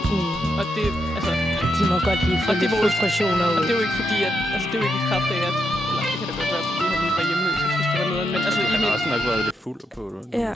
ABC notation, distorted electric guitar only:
X:1
M:6/8
L:1/8
Q:3/8=51
K:Ephr
V:1 name="Distorted electric guitar" clef=bass
[^D,^A,^D]3 [E,,B,,E,]3 | [K:Am] A,, E, G, C E G, | C, E, G, D E G, | D, D, A, D F A, |]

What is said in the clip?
Mm. Og det, altså, De må godt lige få lidt må ikke- frustrationer ud. og det er jo ikke fordi, at, altså, det er jo ikke i kraft af, at, eller det kan da godt være, fordi han var hjemløs og synes, det var nederen. Men Ja, altså, han i har min, også nok været lidt fuld på nogle Ja.